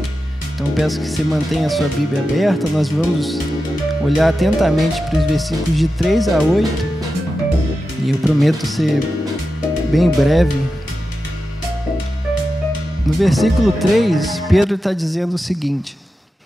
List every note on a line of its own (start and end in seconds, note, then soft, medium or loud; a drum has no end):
0.04 0.40 C2 medium
0.04 kick soft
0.04 ride medium
0.41 0.78 D2 medium
0.41 kick soft
0.41 hi-hat pedal medium
0.41 ride medium
0.65 1.14 A3 medium
0.65 1.14 C4 medium
0.65 1.14 D#4 medium
0.65 1.14 F4 medium
0.65 1.14 G#4 medium
0.65 ride soft
0.78 1.15 D#2 medium
0.78 kick soft
0.78 ride medium
1.16 1.53 E2 medium
1.16 kick soft
1.16 hi-hat pedal medium
1.16 ride medium
1.29 snare soft
1.40 snare soft
1.40 ride soft
1.54 1.90 F2 medium
1.54 1.67 F5 medium
1.54 kick soft
1.54 ride medium
1.67 1.80 D5 medium
1.67 snare soft
1.79 1.92 A#4 medium
1.79 snare soft
1.91 2.28 G#2 medium
1.91 2.15 F4 medium
1.91 kick soft
1.91 hi-hat pedal soft
1.91 ride medium
2.15 2.63 A#3 medium
2.15 2.63 C#4 medium
2.15 2.64 D4 medium
2.15 2.64 F4 medium
2.15 2.30 G4 medium
2.15 2.64 G#4 medium
2.15 ride soft
2.28 2.65 A#2 medium
2.28 3.04 G#4 medium
2.28 kick soft
2.28 ride medium
2.66 3.02 G2 medium
2.66 kick soft
2.66 hi-hat pedal medium
2.66 ride medium
2.90 ride soft
3.02 3.40 F2 medium
3.02 3.60 A#3 medium
3.02 3.60 C#4 medium
3.02 3.60 D4 medium
3.02 3.60 F4 medium
3.02 3.60 G#4 medium
3.02 kick soft
3.02 ride medium
3.40 3.77 D#2 medium
3.40 kick soft
3.40 hi-hat pedal medium
3.40 ride medium
3.65 3.77 A#3 medium
3.65 3.77 C#4 medium
3.65 3.77 D4 medium
3.65 3.77 F4 medium
3.65 3.78 G4 medium
3.65 ride medium
3.78 4.14 D2 medium
3.78 4.03 D5 medium
3.78 kick soft
3.78 ride medium
4.02 4.15 F4 medium
4.15 4.52 C#2 medium
4.15 4.40 G#4 medium
4.15 kick soft
4.15 hi-hat pedal medium
4.15 ride medium
4.39 4.53 C5 loud
4.51 4.75 C2 medium
4.51 4.74 A3 medium
4.51 4.74 C4 medium
4.51 4.74 D#4 medium
4.51 4.75 F4 medium
4.51 4.75 G#4 medium
4.51 4.77 D5 medium
4.51 kick soft
4.51 ride medium
4.77 4.83 C2 soft
4.77 4.90 D#5 loud
4.77 snare medium
4.90 5.27 G#1 medium
4.90 5.14 F5 loud
4.90 kick soft
4.90 snare soft
4.90 hi-hat pedal medium
4.90 ride medium
5.14 5.62 D#5 medium
5.14 kick medium
5.14 ride medium
5.28 5.64 A1 medium
5.28 kick soft
5.28 ride medium
5.52 5.64 A3 medium
5.52 5.64 C4 medium
5.52 5.64 D#4 medium
5.52 5.64 F4 medium
5.52 5.64 A4 medium
5.52 snare soft
5.65 6.01 A#1 medium
5.65 kick soft
5.65 hi-hat pedal soft
5.65 ride medium
6.03 6.39 C2 medium
6.03 6.27 D#5 medium
6.03 kick soft
6.03 ride medium
6.26 6.75 A3 medium
6.26 6.75 C4 medium
6.26 6.75 D#4 medium
6.26 6.75 F4 medium
6.26 6.75 G#4 medium
6.26 6.40 C5 loud
6.26 snare soft
6.40 6.76 D2 medium
6.40 6.64 G#4 medium
6.40 kick soft
6.40 hi-hat pedal soft
6.40 ride medium
6.64 6.77 A#4 medium
6.64 snare medium
6.77 7.13 D#2 medium
6.77 7.02 A4 medium
6.77 kick soft
6.77 ride medium
7.01 7.16 A#4 medium
7.01 snare medium
7.15 7.51 F2 medium
7.15 7.39 C5 medium
7.15 hi-hat pedal medium
7.15 high tom medium
7.27 mid tom medium
7.39 7.53 D5 loud
7.39 mid tom medium
7.51 7.88 G2 medium
7.51 7.73 A#3 medium
7.51 7.73 C4 medium
7.51 7.74 D#4 medium
7.51 7.74 E4 medium
7.51 7.74 G4 medium
7.51 8.27 E5 medium
7.51 kick medium
7.51 crash medium
7.89 8.26 C3 medium
7.89 kick soft
7.89 hi-hat pedal medium
7.89 ride medium
8.13 ride medium
8.26 8.49 A#2 medium
8.26 kick soft
8.26 ride medium
8.39 snare soft
8.51 8.58 A#2 soft
8.51 snare soft
8.64 9.00 A2 medium
8.64 kick soft
8.64 hi-hat pedal medium
8.64 ride medium
8.88 9.36 A#3 medium
8.88 9.36 C4 medium
8.88 9.36 D#4 medium
8.88 9.36 E4 medium
8.88 9.37 G4 medium
8.88 ride soft
9.01 9.38 G2 medium
9.01 9.60 A#4 medium
9.01 kick soft
9.01 ride medium
9.26 snare soft
9.39 9.75 D#2 medium
9.39 kick soft
9.39 hi-hat pedal medium
9.39 ride medium
9.63 10.11 A#3 medium
9.63 10.11 C4 medium
9.63 10.11 D#4 medium
9.63 10.11 E4 medium
9.63 10.11 G4 medium
9.63 9.78 D#5 medium
9.63 ride medium
9.76 10.12 A#1 medium
9.76 10.00 E5 medium
9.76 kick soft
9.76 ride medium
10.01 10.13 D#5 loud
10.13 10.49 C2 medium
10.13 10.38 D5 medium
10.13 kick soft
10.13 snare soft
10.13 hi-hat pedal medium
10.13 ride medium
10.37 10.84 A4 medium
10.37 kick medium
10.50 10.87 F1 loud
10.50 kick soft
10.50 ride medium
10.88 11.24 A1 medium
10.88 kick soft
10.88 hi-hat pedal soft
10.88 ride medium
11.12 ride medium
11.25 11.61 G#1 medium
11.25 kick soft
11.25 ride medium
11.62 11.99 A#1 medium
11.62 11.86 F5 medium
11.62 kick soft
11.62 hi-hat pedal medium
11.62 ride medium
11.86 11.98 A#3 medium
11.86 11.98 C4 medium
11.86 11.99 D#4 medium
11.86 11.99 E4 medium
11.86 11.99 G4 medium
11.86 12.22 E5 loud
12.00 12.36 C2 loud
12.00 kick soft
12.00 ride medium
12.25 12.59 D5 loud
12.37 12.74 D2 medium
12.37 kick soft
12.37 hi-hat pedal medium
12.37 ride medium
12.62 12.70 D#5 loud
12.74 13.11 D#2 medium
12.74 kick soft
12.74 ride medium
12.99 kick medium
13.12 13.48 E2 loud
13.12 hi-hat pedal medium
13.25 mid tom medium
13.36 13.48 A3 medium
13.36 13.48 C4 medium
13.36 13.48 D#4 medium
13.36 13.49 F4 medium
13.36 13.49 G#4 medium
13.36 14.08 C5 medium
13.36 13.75 D#5 medium
13.36 13.72 A5 loud
13.36 mid tom medium
13.50 13.86 F2 medium
13.50 kick medium
13.50 crash medium
13.74 13.86 F3 medium
13.74 13.86 A3 medium
13.74 13.86 D#4 medium
13.74 13.86 G#4 medium
13.74 14.25 D#5 medium
13.74 14.46 G#5 medium
13.74 14.13 B5 loud
13.87 14.23 A2 medium
13.87 kick soft
13.87 snare medium
13.87 hi-hat pedal medium
13.87 ride medium
14.11 14.23 F3 medium
14.11 14.23 A3 medium
14.11 14.23 D#4 medium
14.11 14.23 G#4 medium
14.11 14.17 A5 medium
14.21 14.60 F2 medium
14.21 14.25 B5 medium
14.21 kick soft
14.21 ride medium
14.26 14.64 D#5 medium
14.26 14.64 A5 medium
14.26 14.60 C6 loud